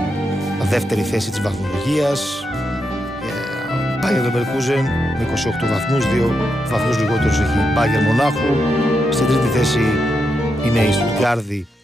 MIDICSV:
0, 0, Header, 1, 13, 480
1, 0, Start_track
1, 0, Tempo, 406229
1, 126, Time_signature, 3, 2, 24, 8
1, 2045, Tempo, 390371
1, 10685, Tempo, 402685
1, 13653, End_track
2, 0, Start_track
2, 0, Title_t, "Flute"
2, 0, Program_c, 0, 73
2, 0, Note_on_c, 0, 78, 64
2, 107, Note_on_c, 0, 79, 61
2, 125, Note_off_c, 0, 78, 0
2, 1323, Note_off_c, 0, 79, 0
2, 13100, Note_on_c, 0, 82, 61
2, 13653, Note_off_c, 0, 82, 0
2, 13653, End_track
3, 0, Start_track
3, 0, Title_t, "Oboe"
3, 0, Program_c, 1, 68
3, 1572, Note_on_c, 1, 71, 59
3, 1732, Note_off_c, 1, 71, 0
3, 1928, Note_on_c, 1, 72, 53
3, 2413, Note_on_c, 1, 74, 54
3, 2432, Note_off_c, 1, 72, 0
3, 2888, Note_off_c, 1, 74, 0
3, 2895, Note_on_c, 1, 78, 64
3, 3024, Note_on_c, 1, 76, 53
3, 3043, Note_off_c, 1, 78, 0
3, 3371, Note_off_c, 1, 76, 0
3, 3378, Note_on_c, 1, 74, 50
3, 3844, Note_off_c, 1, 74, 0
3, 3866, Note_on_c, 1, 72, 62
3, 3962, Note_off_c, 1, 72, 0
3, 3969, Note_on_c, 1, 71, 70
3, 4438, Note_off_c, 1, 71, 0
3, 4448, Note_on_c, 1, 76, 72
3, 4796, Note_off_c, 1, 76, 0
3, 4803, Note_on_c, 1, 78, 64
3, 5275, Note_off_c, 1, 78, 0
3, 5286, Note_on_c, 1, 79, 63
3, 5754, Note_off_c, 1, 79, 0
3, 5769, Note_on_c, 1, 83, 75
3, 5822, Note_off_c, 1, 83, 0
3, 5886, Note_on_c, 1, 81, 67
3, 6234, Note_off_c, 1, 81, 0
3, 6241, Note_on_c, 1, 79, 64
3, 6711, Note_on_c, 1, 78, 71
3, 6729, Note_off_c, 1, 79, 0
3, 6818, Note_off_c, 1, 78, 0
3, 6826, Note_on_c, 1, 76, 79
3, 7291, Note_off_c, 1, 76, 0
3, 7299, Note_on_c, 1, 72, 84
3, 7463, Note_off_c, 1, 72, 0
3, 7660, Note_on_c, 1, 74, 69
3, 8135, Note_off_c, 1, 74, 0
3, 8148, Note_on_c, 1, 75, 85
3, 8627, Note_on_c, 1, 79, 90
3, 8646, Note_off_c, 1, 75, 0
3, 8745, Note_on_c, 1, 78, 81
3, 8763, Note_off_c, 1, 79, 0
3, 9104, Note_off_c, 1, 78, 0
3, 9111, Note_on_c, 1, 79, 83
3, 9586, Note_on_c, 1, 81, 95
3, 9605, Note_off_c, 1, 79, 0
3, 10051, Note_off_c, 1, 81, 0
3, 10059, Note_on_c, 1, 84, 91
3, 10118, Note_off_c, 1, 84, 0
3, 10190, Note_on_c, 1, 72, 89
3, 10355, Note_off_c, 1, 72, 0
3, 10537, Note_on_c, 1, 74, 63
3, 11022, Note_on_c, 1, 75, 66
3, 11040, Note_off_c, 1, 74, 0
3, 11141, Note_off_c, 1, 75, 0
3, 11148, Note_on_c, 1, 74, 73
3, 11516, Note_on_c, 1, 72, 66
3, 11534, Note_off_c, 1, 74, 0
3, 11638, Note_on_c, 1, 69, 70
3, 11656, Note_off_c, 1, 72, 0
3, 12852, Note_off_c, 1, 69, 0
3, 13572, Note_on_c, 1, 72, 65
3, 13653, Note_off_c, 1, 72, 0
3, 13653, End_track
4, 0, Start_track
4, 0, Title_t, "Violin section"
4, 0, Program_c, 2, 48
4, 0, Note_on_c, 2, 69, 51
4, 122, Note_off_c, 2, 69, 0
4, 126, Note_on_c, 2, 70, 44
4, 1308, Note_off_c, 2, 70, 0
4, 2045, Note_on_c, 2, 74, 37
4, 2143, Note_off_c, 2, 74, 0
4, 2515, Note_on_c, 2, 74, 43
4, 2613, Note_off_c, 2, 74, 0
4, 3494, Note_on_c, 2, 74, 36
4, 3593, Note_off_c, 2, 74, 0
4, 3965, Note_on_c, 2, 74, 42
4, 4063, Note_off_c, 2, 74, 0
4, 4930, Note_on_c, 2, 72, 40
4, 5028, Note_off_c, 2, 72, 0
4, 5415, Note_on_c, 2, 72, 48
4, 5514, Note_off_c, 2, 72, 0
4, 6351, Note_on_c, 2, 72, 48
4, 6449, Note_off_c, 2, 72, 0
4, 6834, Note_on_c, 2, 72, 49
4, 6932, Note_off_c, 2, 72, 0
4, 7788, Note_on_c, 2, 69, 55
4, 7886, Note_off_c, 2, 69, 0
4, 8275, Note_on_c, 2, 69, 61
4, 8373, Note_off_c, 2, 69, 0
4, 9244, Note_on_c, 2, 69, 57
4, 9342, Note_off_c, 2, 69, 0
4, 9724, Note_on_c, 2, 69, 60
4, 9823, Note_off_c, 2, 69, 0
4, 10208, Note_on_c, 2, 67, 67
4, 11113, Note_off_c, 2, 67, 0
4, 11155, Note_on_c, 2, 67, 57
4, 11631, Note_off_c, 2, 67, 0
4, 11635, Note_on_c, 2, 66, 54
4, 12826, Note_off_c, 2, 66, 0
4, 13567, Note_on_c, 2, 62, 52
4, 13653, Note_off_c, 2, 62, 0
4, 13653, End_track
5, 0, Start_track
5, 0, Title_t, "Harp"
5, 0, Program_c, 3, 46
5, 0, Note_on_c, 3, 43, 36
5, 0, Note_on_c, 3, 58, 32
5, 0, Note_on_c, 3, 69, 35
5, 24, Note_on_c, 3, 62, 33
5, 78, Note_on_c, 3, 67, 36
5, 122, Note_off_c, 3, 69, 0
5, 1487, Note_off_c, 3, 43, 0
5, 1513, Note_off_c, 3, 58, 0
5, 1573, Note_on_c, 3, 43, 51
5, 1816, Note_on_c, 3, 55, 36
5, 2039, Note_off_c, 3, 62, 0
5, 2054, Note_on_c, 3, 62, 34
5, 2286, Note_off_c, 3, 67, 0
5, 2301, Note_on_c, 3, 67, 33
5, 2524, Note_off_c, 3, 62, 0
5, 2539, Note_on_c, 3, 62, 37
5, 2758, Note_off_c, 3, 67, 0
5, 2773, Note_on_c, 3, 67, 38
5, 3016, Note_on_c, 3, 47, 49
5, 3029, Note_off_c, 3, 43, 0
5, 3244, Note_off_c, 3, 55, 0
5, 3259, Note_on_c, 3, 55, 40
5, 3484, Note_off_c, 3, 62, 0
5, 3499, Note_on_c, 3, 62, 33
5, 3718, Note_off_c, 3, 67, 0
5, 3733, Note_on_c, 3, 67, 39
5, 3968, Note_off_c, 3, 62, 0
5, 4209, Note_off_c, 3, 67, 0
5, 4223, Note_on_c, 3, 67, 46
5, 4465, Note_on_c, 3, 48, 48
5, 4469, Note_off_c, 3, 47, 0
5, 4702, Note_on_c, 3, 60, 45
5, 4943, Note_on_c, 3, 72, 39
5, 5170, Note_off_c, 3, 67, 0
5, 5185, Note_on_c, 3, 67, 37
5, 5410, Note_off_c, 3, 72, 0
5, 5425, Note_on_c, 3, 72, 41
5, 5649, Note_off_c, 3, 67, 0
5, 5664, Note_on_c, 3, 67, 50
5, 5888, Note_on_c, 3, 52, 55
5, 5911, Note_off_c, 3, 48, 0
5, 6113, Note_off_c, 3, 60, 0
5, 6128, Note_on_c, 3, 60, 44
5, 6345, Note_off_c, 3, 72, 0
5, 6360, Note_on_c, 3, 72, 41
5, 6574, Note_off_c, 3, 67, 0
5, 6589, Note_on_c, 3, 67, 51
5, 6820, Note_off_c, 3, 72, 0
5, 6834, Note_on_c, 3, 72, 54
5, 7050, Note_off_c, 3, 67, 0
5, 7065, Note_on_c, 3, 67, 49
5, 7302, Note_on_c, 3, 48, 61
5, 7326, Note_off_c, 3, 67, 0
5, 7332, Note_off_c, 3, 52, 0
5, 7334, Note_off_c, 3, 55, 0
5, 7540, Note_on_c, 3, 57, 55
5, 7780, Note_on_c, 3, 63, 48
5, 8001, Note_off_c, 3, 72, 0
5, 8015, Note_on_c, 3, 72, 52
5, 8257, Note_on_c, 3, 69, 52
5, 8485, Note_off_c, 3, 72, 0
5, 8500, Note_on_c, 3, 72, 58
5, 8744, Note_on_c, 3, 50, 69
5, 8766, Note_off_c, 3, 72, 0
5, 8767, Note_off_c, 3, 63, 0
5, 8768, Note_off_c, 3, 48, 0
5, 8775, Note_off_c, 3, 60, 0
5, 8992, Note_on_c, 3, 62, 54
5, 9221, Note_off_c, 3, 69, 0
5, 9235, Note_on_c, 3, 69, 46
5, 9459, Note_off_c, 3, 62, 0
5, 9474, Note_on_c, 3, 62, 54
5, 9713, Note_on_c, 3, 74, 58
5, 9949, Note_off_c, 3, 69, 0
5, 9964, Note_on_c, 3, 69, 57
5, 10202, Note_on_c, 3, 51, 66
5, 10216, Note_off_c, 3, 50, 0
5, 10216, Note_off_c, 3, 57, 0
5, 10217, Note_off_c, 3, 74, 0
5, 10218, Note_off_c, 3, 62, 0
5, 10222, Note_off_c, 3, 69, 0
5, 10446, Note_on_c, 3, 58, 52
5, 10680, Note_on_c, 3, 70, 43
5, 10922, Note_on_c, 3, 67, 48
5, 11155, Note_on_c, 3, 48, 55
5, 11175, Note_off_c, 3, 70, 0
5, 11177, Note_off_c, 3, 51, 0
5, 11179, Note_off_c, 3, 58, 0
5, 11391, Note_on_c, 3, 63, 44
5, 11399, Note_on_c, 3, 69, 50
5, 11640, Note_on_c, 3, 50, 60
5, 11659, Note_off_c, 3, 63, 0
5, 11660, Note_off_c, 3, 48, 0
5, 11662, Note_off_c, 3, 67, 0
5, 11885, Note_on_c, 3, 62, 44
5, 12115, Note_off_c, 3, 69, 0
5, 12129, Note_on_c, 3, 69, 37
5, 12374, Note_on_c, 3, 66, 36
5, 12609, Note_on_c, 3, 74, 43
5, 12837, Note_off_c, 3, 66, 0
5, 12851, Note_on_c, 3, 66, 44
5, 13095, Note_on_c, 3, 43, 58
5, 13111, Note_off_c, 3, 66, 0
5, 13112, Note_off_c, 3, 50, 0
5, 13113, Note_off_c, 3, 69, 0
5, 13214, Note_on_c, 3, 58, 42
5, 13319, Note_off_c, 3, 62, 0
5, 13334, Note_on_c, 3, 62, 49
5, 13453, Note_on_c, 3, 67, 47
5, 13570, Note_on_c, 3, 70, 46
5, 13653, Note_off_c, 3, 43, 0
5, 13653, Note_off_c, 3, 58, 0
5, 13653, Note_off_c, 3, 62, 0
5, 13653, Note_off_c, 3, 67, 0
5, 13653, Note_off_c, 3, 70, 0
5, 13653, Note_off_c, 3, 74, 0
5, 13653, End_track
6, 0, Start_track
6, 0, Title_t, "Violin section"
6, 0, Program_c, 4, 48
6, 124, Note_on_c, 4, 79, 46
6, 1331, Note_off_c, 4, 79, 0
6, 2028, Note_on_c, 4, 67, 44
6, 2126, Note_off_c, 4, 67, 0
6, 2526, Note_on_c, 4, 67, 41
6, 2625, Note_off_c, 4, 67, 0
6, 3496, Note_on_c, 4, 67, 41
6, 3594, Note_off_c, 4, 67, 0
6, 3971, Note_on_c, 4, 67, 42
6, 4069, Note_off_c, 4, 67, 0
6, 4926, Note_on_c, 4, 64, 47
6, 5025, Note_off_c, 4, 64, 0
6, 5411, Note_on_c, 4, 64, 45
6, 5509, Note_off_c, 4, 64, 0
6, 6369, Note_on_c, 4, 64, 50
6, 6467, Note_off_c, 4, 64, 0
6, 6847, Note_on_c, 4, 64, 49
6, 6945, Note_off_c, 4, 64, 0
6, 7783, Note_on_c, 4, 63, 57
6, 7881, Note_off_c, 4, 63, 0
6, 8263, Note_on_c, 4, 63, 58
6, 8362, Note_off_c, 4, 63, 0
6, 9238, Note_on_c, 4, 62, 60
6, 9336, Note_off_c, 4, 62, 0
6, 9708, Note_on_c, 4, 62, 56
6, 9806, Note_off_c, 4, 62, 0
6, 10203, Note_on_c, 4, 58, 62
6, 11111, Note_off_c, 4, 58, 0
6, 11149, Note_on_c, 4, 57, 58
6, 11634, Note_off_c, 4, 57, 0
6, 11648, Note_on_c, 4, 57, 53
6, 12597, Note_off_c, 4, 57, 0
6, 12615, Note_on_c, 4, 70, 68
6, 12710, Note_off_c, 4, 70, 0
6, 12863, Note_on_c, 4, 74, 76
6, 13090, Note_on_c, 4, 79, 82
6, 13094, Note_off_c, 4, 74, 0
6, 13329, Note_off_c, 4, 79, 0
6, 13341, Note_on_c, 4, 77, 74
6, 13571, Note_off_c, 4, 77, 0
6, 13575, Note_on_c, 4, 75, 81
6, 13653, Note_off_c, 4, 75, 0
6, 13653, End_track
7, 0, Start_track
7, 0, Title_t, "Clarinet"
7, 0, Program_c, 5, 71
7, 13088, Note_on_c, 5, 62, 61
7, 13653, Note_off_c, 5, 62, 0
7, 13653, End_track
8, 0, Start_track
8, 0, Title_t, "French horn section"
8, 0, Program_c, 6, 60
8, 2043, Note_on_c, 6, 55, 34
8, 2051, Note_on_c, 6, 62, 36
8, 2218, Note_off_c, 6, 55, 0
8, 2224, Note_off_c, 6, 62, 0
8, 2518, Note_on_c, 6, 55, 34
8, 2525, Note_on_c, 6, 62, 37
8, 2693, Note_off_c, 6, 55, 0
8, 2699, Note_off_c, 6, 62, 0
8, 3509, Note_on_c, 6, 62, 37
8, 3513, Note_on_c, 6, 55, 38
8, 3677, Note_off_c, 6, 62, 0
8, 3680, Note_off_c, 6, 55, 0
8, 3966, Note_on_c, 6, 62, 38
8, 3971, Note_on_c, 6, 55, 40
8, 4139, Note_off_c, 6, 62, 0
8, 4143, Note_off_c, 6, 55, 0
8, 4936, Note_on_c, 6, 60, 43
8, 4940, Note_on_c, 6, 55, 41
8, 5107, Note_off_c, 6, 60, 0
8, 5110, Note_off_c, 6, 55, 0
8, 5413, Note_on_c, 6, 55, 45
8, 5419, Note_on_c, 6, 60, 45
8, 5583, Note_off_c, 6, 55, 0
8, 5588, Note_off_c, 6, 60, 0
8, 6370, Note_on_c, 6, 55, 46
8, 6378, Note_on_c, 6, 60, 42
8, 6539, Note_off_c, 6, 55, 0
8, 6545, Note_off_c, 6, 60, 0
8, 6843, Note_on_c, 6, 60, 49
8, 6846, Note_on_c, 6, 55, 44
8, 7012, Note_off_c, 6, 60, 0
8, 7015, Note_off_c, 6, 55, 0
8, 7782, Note_on_c, 6, 63, 53
8, 7784, Note_on_c, 6, 57, 49
8, 7956, Note_off_c, 6, 63, 0
8, 7958, Note_off_c, 6, 57, 0
8, 8271, Note_on_c, 6, 63, 55
8, 8272, Note_on_c, 6, 57, 61
8, 8445, Note_off_c, 6, 63, 0
8, 8446, Note_off_c, 6, 57, 0
8, 9237, Note_on_c, 6, 57, 54
8, 9241, Note_on_c, 6, 62, 47
8, 9411, Note_off_c, 6, 57, 0
8, 9414, Note_off_c, 6, 62, 0
8, 9724, Note_on_c, 6, 62, 57
8, 9729, Note_on_c, 6, 57, 62
8, 9896, Note_off_c, 6, 62, 0
8, 9900, Note_off_c, 6, 57, 0
8, 10204, Note_on_c, 6, 67, 71
8, 10212, Note_on_c, 6, 58, 69
8, 11111, Note_off_c, 6, 67, 0
8, 11115, Note_off_c, 6, 58, 0
8, 11157, Note_on_c, 6, 67, 59
8, 11165, Note_on_c, 6, 57, 58
8, 11632, Note_off_c, 6, 67, 0
8, 11645, Note_off_c, 6, 57, 0
8, 11661, Note_on_c, 6, 57, 48
8, 11661, Note_on_c, 6, 66, 55
8, 12603, Note_off_c, 6, 57, 0
8, 12603, Note_off_c, 6, 66, 0
8, 12632, Note_on_c, 6, 58, 54
8, 12736, Note_off_c, 6, 58, 0
8, 12849, Note_on_c, 6, 62, 58
8, 13087, Note_off_c, 6, 62, 0
8, 13094, Note_on_c, 6, 67, 68
8, 13200, Note_off_c, 6, 67, 0
8, 13337, Note_on_c, 6, 65, 66
8, 13442, Note_off_c, 6, 65, 0
8, 13566, Note_on_c, 6, 63, 55
8, 13653, Note_off_c, 6, 63, 0
8, 13653, End_track
9, 0, Start_track
9, 0, Title_t, "Viola section"
9, 0, Program_c, 7, 48
9, 0, Note_on_c, 7, 63, 35
9, 0, Note_on_c, 7, 74, 36
9, 122, Note_on_c, 7, 58, 40
9, 125, Note_on_c, 7, 70, 41
9, 126, Note_off_c, 7, 63, 0
9, 129, Note_off_c, 7, 74, 0
9, 351, Note_off_c, 7, 58, 0
9, 352, Note_off_c, 7, 70, 0
9, 368, Note_on_c, 7, 67, 36
9, 374, Note_on_c, 7, 62, 36
9, 591, Note_off_c, 7, 62, 0
9, 605, Note_on_c, 7, 62, 54
9, 611, Note_off_c, 7, 67, 0
9, 700, Note_off_c, 7, 62, 0
9, 845, Note_on_c, 7, 60, 48
9, 939, Note_off_c, 7, 60, 0
9, 1081, Note_on_c, 7, 58, 41
9, 1316, Note_on_c, 7, 57, 37
9, 1322, Note_off_c, 7, 58, 0
9, 1411, Note_off_c, 7, 57, 0
9, 2036, Note_on_c, 7, 55, 38
9, 2134, Note_off_c, 7, 55, 0
9, 2522, Note_on_c, 7, 55, 40
9, 2620, Note_off_c, 7, 55, 0
9, 3490, Note_on_c, 7, 55, 39
9, 3588, Note_off_c, 7, 55, 0
9, 3965, Note_on_c, 7, 55, 41
9, 4064, Note_off_c, 7, 55, 0
9, 4919, Note_on_c, 7, 55, 47
9, 5017, Note_off_c, 7, 55, 0
9, 5401, Note_on_c, 7, 55, 46
9, 5499, Note_off_c, 7, 55, 0
9, 6354, Note_on_c, 7, 55, 50
9, 6452, Note_off_c, 7, 55, 0
9, 6822, Note_on_c, 7, 55, 55
9, 6920, Note_off_c, 7, 55, 0
9, 7774, Note_on_c, 7, 57, 55
9, 7872, Note_off_c, 7, 57, 0
9, 8246, Note_on_c, 7, 57, 54
9, 8344, Note_off_c, 7, 57, 0
9, 9218, Note_on_c, 7, 57, 61
9, 9317, Note_off_c, 7, 57, 0
9, 9712, Note_on_c, 7, 57, 61
9, 9810, Note_off_c, 7, 57, 0
9, 10186, Note_on_c, 7, 51, 62
9, 11103, Note_off_c, 7, 51, 0
9, 11145, Note_on_c, 7, 51, 51
9, 11626, Note_off_c, 7, 51, 0
9, 11633, Note_on_c, 7, 50, 53
9, 12850, Note_off_c, 7, 50, 0
9, 13560, Note_on_c, 7, 50, 50
9, 13560, Note_on_c, 7, 58, 50
9, 13653, Note_off_c, 7, 50, 0
9, 13653, Note_off_c, 7, 58, 0
9, 13653, End_track
10, 0, Start_track
10, 0, Title_t, "Bassoon"
10, 0, Program_c, 8, 70
10, 13094, Note_on_c, 8, 55, 59
10, 13653, Note_off_c, 8, 55, 0
10, 13653, End_track
11, 0, Start_track
11, 0, Title_t, "Cello section"
11, 0, Program_c, 10, 48
11, 0, Note_on_c, 10, 54, 52
11, 122, Note_off_c, 10, 54, 0
11, 133, Note_on_c, 10, 55, 56
11, 1312, Note_off_c, 10, 55, 0
11, 1581, Note_on_c, 10, 43, 49
11, 1971, Note_off_c, 10, 43, 0
11, 3021, Note_on_c, 10, 47, 56
11, 3417, Note_off_c, 10, 47, 0
11, 4453, Note_on_c, 10, 48, 60
11, 4850, Note_off_c, 10, 48, 0
11, 5888, Note_on_c, 10, 40, 63
11, 6281, Note_off_c, 10, 40, 0
11, 7310, Note_on_c, 10, 36, 72
11, 7709, Note_off_c, 10, 36, 0
11, 8753, Note_on_c, 10, 38, 82
11, 9156, Note_off_c, 10, 38, 0
11, 10211, Note_on_c, 10, 39, 74
11, 10654, Note_off_c, 10, 39, 0
11, 10683, Note_on_c, 10, 38, 65
11, 11148, Note_off_c, 10, 38, 0
11, 11158, Note_on_c, 10, 36, 58
11, 11642, Note_off_c, 10, 36, 0
11, 11646, Note_on_c, 10, 38, 59
11, 12832, Note_off_c, 10, 38, 0
11, 13101, Note_on_c, 10, 43, 59
11, 13491, Note_off_c, 10, 43, 0
11, 13653, End_track
12, 0, Start_track
12, 0, Title_t, "Double bass section"
12, 0, Program_c, 11, 48
12, 115, Note_on_c, 11, 43, 53
12, 549, Note_off_c, 11, 43, 0
12, 606, Note_on_c, 11, 43, 43
12, 1033, Note_off_c, 11, 43, 0
12, 1093, Note_on_c, 11, 43, 42
12, 1516, Note_off_c, 11, 43, 0
12, 1572, Note_on_c, 11, 31, 50
12, 1966, Note_off_c, 11, 31, 0
12, 3017, Note_on_c, 11, 35, 60
12, 3415, Note_off_c, 11, 35, 0
12, 4454, Note_on_c, 11, 36, 55
12, 4850, Note_off_c, 11, 36, 0
12, 5879, Note_on_c, 11, 28, 60
12, 6277, Note_off_c, 11, 28, 0
12, 7303, Note_on_c, 11, 36, 77
12, 7705, Note_off_c, 11, 36, 0
12, 8738, Note_on_c, 11, 38, 78
12, 9148, Note_off_c, 11, 38, 0
12, 10191, Note_on_c, 11, 39, 80
12, 10644, Note_off_c, 11, 39, 0
12, 10676, Note_on_c, 11, 38, 56
12, 11145, Note_off_c, 11, 38, 0
12, 11149, Note_on_c, 11, 36, 62
12, 11626, Note_on_c, 11, 38, 58
12, 11637, Note_off_c, 11, 36, 0
12, 12822, Note_off_c, 11, 38, 0
12, 13091, Note_on_c, 11, 31, 62
12, 13486, Note_off_c, 11, 31, 0
12, 13653, End_track
13, 0, Start_track
13, 0, Title_t, "Tuba"
13, 0, Program_c, 12, 58
13, 130, Note_on_c, 12, 31, 49
13, 557, Note_off_c, 12, 31, 0
13, 611, Note_on_c, 12, 31, 44
13, 1036, Note_off_c, 12, 31, 0
13, 1090, Note_on_c, 12, 31, 47
13, 1514, Note_off_c, 12, 31, 0
13, 1566, Note_on_c, 12, 31, 51
13, 1963, Note_off_c, 12, 31, 0
13, 3012, Note_on_c, 12, 35, 50
13, 3412, Note_off_c, 12, 35, 0
13, 4456, Note_on_c, 12, 36, 55
13, 4851, Note_off_c, 12, 36, 0
13, 5883, Note_on_c, 12, 28, 59
13, 6279, Note_off_c, 12, 28, 0
13, 7307, Note_on_c, 12, 36, 70
13, 7707, Note_off_c, 12, 36, 0
13, 8758, Note_on_c, 12, 38, 68
13, 9158, Note_off_c, 12, 38, 0
13, 10206, Note_on_c, 12, 39, 69
13, 10652, Note_off_c, 12, 39, 0
13, 10690, Note_on_c, 12, 38, 60
13, 11165, Note_on_c, 12, 36, 56
13, 11183, Note_off_c, 12, 38, 0
13, 11637, Note_off_c, 12, 36, 0
13, 11644, Note_on_c, 12, 38, 54
13, 12831, Note_off_c, 12, 38, 0
13, 13104, Note_on_c, 12, 31, 66
13, 13492, Note_off_c, 12, 31, 0
13, 13653, End_track
0, 0, End_of_file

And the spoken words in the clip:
δεύτερη θέση της βαθμολογίας. Μπάγκερ Leverkusen με 28 βαθμούς, δύο βαθμούς λιγότερους έχει η Μπάγκερ Μονάχου. Στην τρίτη θέση είναι η Στουτγκάρδη